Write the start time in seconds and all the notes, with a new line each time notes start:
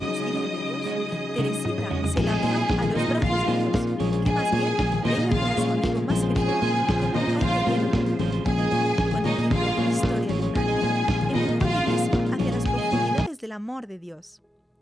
Already playing: C#3 F#3 G#3 C#4 D#4 F4 F#4 D#5 D#6
0.07 F#3 C#4 D#4 G#4, muted clean electric guitar stroke
0.20 G#3 C#4 G#4
0.33 G#3 C#4 F#4
0.46 muted clean electric guitar stroke
0.60 muted clean electric guitar stroke
0.73 muted clean electric guitar stroke
0.85 G#3 C#4 F#4
0.98 muted clean electric guitar stroke
1.12 high tom
1.25 muted clean electric guitar stroke
1.38 F#3 G#3 C#4 D#4 F#4 G#4, mid tom
1.50 muted clean electric guitar stroke
1.65 mid tom
1.77 muted clean electric guitar stroke, mid tom
1.89 G#3 C#4 F#4, floor tom
2.03 muted clean electric guitar stroke, floor tom
2.16 A#1 D#3 F3 G#3 C4 D#4 F4 G4 G#4 G#5, muted clean electric guitar stroke, kick, crash, muted conga
2.24 G#4
2.29 D#4 G#4 D#5, closed hi-hat, muted conga
2.42 A#2 D#4 G#4 C5, open hi-hat, high conga
2.55 muted clean electric guitar stroke, closed hi-hat
2.68 A#1, muted clean electric guitar stroke, kick, snare, muted conga
2.81 muted clean electric guitar stroke, closed hi-hat, muted conga, low conga
2.94 A#2 D#4 G#4 C5 D#5, open hi-hat, low conga
3.08 A#2, muted clean electric guitar stroke, closed hi-hat
3.22 A#1 F4 F5, kick, closed hi-hat, muted conga, low conga
3.34 muted clean electric guitar stroke, closed hi-hat
3.46 A#2 F3 G#3 C4 D#4 G#4 C5, open hi-hat, high conga
3.60 muted clean electric guitar stroke, closed hi-hat
3.73 A#2, muted clean electric guitar stroke, kick, snare, muted conga
3.86 muted clean electric guitar stroke, closed hi-hat
3.98 A#1 C#3 F3 G#3 A#3 C#4 F4 G#4 C#5, open hi-hat, high conga
4.12 F4 G#4 C#5, closed hi-hat
4.25 G#4 G#5, muted clean electric guitar stroke, kick, closed hi-hat, muted conga
4.38 F4 G#4 D#5, closed hi-hat, muted conga
4.51 A#2 F4 G#4 C#5, open hi-hat, high conga
4.64 muted clean electric guitar stroke, closed hi-hat
4.77 A#1, muted clean electric guitar stroke, kick, snare
4.91 muted clean electric guitar stroke, closed hi-hat, muted conga, low conga
5.03 A#2 D#4 F4 G#4 C#5 D#5, open hi-hat, low conga
5.17 A#2, muted clean electric guitar stroke, closed hi-hat
5.31 A#1 F4 F5, kick, closed hi-hat, muted conga, low conga
5.44 muted clean electric guitar stroke, closed hi-hat, muted conga
5.56 A#2 F3 G#3 A#3 C#4 F4 G#4 C#5, open hi-hat, high conga
5.70 muted clean electric guitar stroke, closed hi-hat
5.83 A#2, muted clean electric guitar stroke, kick, snare, muted conga
5.96 muted clean electric guitar stroke, closed hi-hat
6.09 A#1 F3 G#3 C4 C#4 F4 G#4 C5, open hi-hat, high conga
6.22 F4 G#4 C5, closed hi-hat
6.35 G#4 G#5, muted clean electric guitar stroke, kick, closed hi-hat
6.48 F4 G#4 C#5, closed hi-hat, muted conga
6.61 A#2 F4 G#4 C5, open hi-hat, high conga
6.74 muted clean electric guitar stroke, closed hi-hat
6.87 A#1, muted clean electric guitar stroke, kick, snare
7.00 muted clean electric guitar stroke, closed hi-hat, low conga
7.13 A#2 D#4 F4 G#4 C5 D#5, open hi-hat, low conga
7.27 A#2, muted clean electric guitar stroke, closed hi-hat
7.40 A#1 F4 F5, kick, closed hi-hat, muted conga, low conga
7.53 muted clean electric guitar stroke, closed hi-hat, muted conga
7.66 A#2 F3 G#3 C4 C#4 F4 G4 G#4 C5, open hi-hat, high conga
7.74 G#4
7.79 muted clean electric guitar stroke, closed hi-hat
7.93 A#2, muted clean electric guitar stroke, kick, snare
8.06 muted clean electric guitar stroke, closed hi-hat, muted conga
8.19 A1 F4 G#4 C5, open hi-hat, high conga
8.32 F4 G#4 C5, closed hi-hat
8.45 A#1 F3 G#3 A#3 C#4 G#4 G#5, kick, closed hi-hat, muted conga
8.58 F4 G#4 D#5, closed hi-hat, muted conga
8.71 A#2 F4 G#4 C#5, open hi-hat, high conga
8.85 muted clean electric guitar stroke, closed hi-hat
8.98 A#1, muted clean electric guitar stroke, kick, snare, muted conga
9.11 muted clean electric guitar stroke, closed hi-hat, muted conga, low conga
9.24 A#2 D#4 F4 G#4 C#5 D#5, open hi-hat, low conga
9.37 A#2, muted clean electric guitar stroke, closed hi-hat
9.50 A#1 F4 F5, muted clean electric guitar stroke, kick, closed hi-hat, low conga
9.63 muted clean electric guitar stroke, closed hi-hat, muted conga
9.76 A#2 F3 G#3 A#3 C#4 F4 G#4 C#5, open hi-hat, high conga
9.89 F4 G#4 C#5, closed hi-hat
10.03 A#2, muted clean electric guitar stroke, kick, snare
10.16 muted clean electric guitar stroke, closed hi-hat, muted conga
10.28 A1 F4 G#4 C#5, open hi-hat, high conga
10.42 F4 G#4 C#5, closed hi-hat
10.55 A#1 D#3 F3 G#3 C4 D#4 F4 G#4 G#5, muted clean electric guitar stroke, kick, closed hi-hat, muted conga
10.68 D#4 G#4 D#5, closed hi-hat, muted conga
10.81 A#2 D#4 G#4 C5, open hi-hat, high conga
10.94 muted clean electric guitar stroke, closed hi-hat
11.07 A#1, muted clean electric guitar stroke, kick, snare, muted conga
11.20 muted clean electric guitar stroke, closed hi-hat, muted conga, low conga
11.33 A#2 D#4 G#4 C5 D#5, open hi-hat, low conga
11.47 A#2, muted clean electric guitar stroke, closed hi-hat
11.60 A#1 F4 F5, kick, closed hi-hat, muted conga, low conga
11.73 muted clean electric guitar stroke, closed hi-hat, muted conga
11.86 A#2 F3 G#3 C4 D#4 G#4 C5, open hi-hat, high conga
11.99 muted clean electric guitar stroke, closed hi-hat
12.13 A#2, muted clean electric guitar stroke, kick, snare, muted conga
12.25 muted clean electric guitar stroke, closed hi-hat, muted conga
12.38 A#1 C#3 F3 G#3 A#3 C#4 F4 G#4 C#5, open hi-hat, high conga
12.52 F4 G#4 C#5, closed hi-hat
12.64 G#4 G#5, muted clean electric guitar stroke, kick, closed hi-hat
12.78 F4 G#4 D#5, closed hi-hat, muted conga
12.91 A#2 F4 G#4 C#5, open hi-hat, high conga
13.04 muted clean electric guitar stroke, closed hi-hat
13.17 A#1, muted clean electric guitar stroke, kick, snare, muted conga